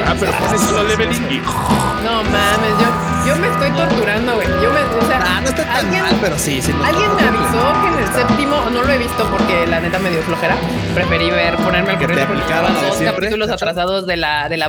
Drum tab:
RD |x-x-x-x-x-x-x-x-|x-x-x-x-x-x-x-x-|x-x-x-x-x-x-x-x-|x-x-x-x-x-x-x-x-|
SD |-o--o-------o---|----o-------o---|----o-------o---|----oo------o---|
T1 |----------------|----------------|----------------|----------------|
T2 |----------------|----------------|----------------|----------------|
FT |----------------|----------------|----------------|----------------|
BD |o--o-o--------o-|o--o-o-o--o---o-|o--o-o-o--o---o-|o--o-o-o--o---o-|

RD |x-x-x-x-x-x-----|x-x-x-x-x-x-x-x-|
SD |----oo---o-oo---|----o-------o---|
T1 |-------------o--|----------------|
T2 |--------------o-|----------------|
FT |---------------o|----------------|
BD |o--o-o----------|o--o-o-o--o---o-|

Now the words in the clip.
Ah, pero pones solo leveling y No mames, yo, yo me estoy torturando, güey. Yo me, o sea, Ah, no está tan alguien- mal, pero sí, sí. No, Alguien no- no me cumple, avisó no que en el está- séptimo, no lo he visto porque la neta me dio flojera. Preferí ver, ponerme al corriente porque llevaba dos siempre, capítulos atrasados de la, de la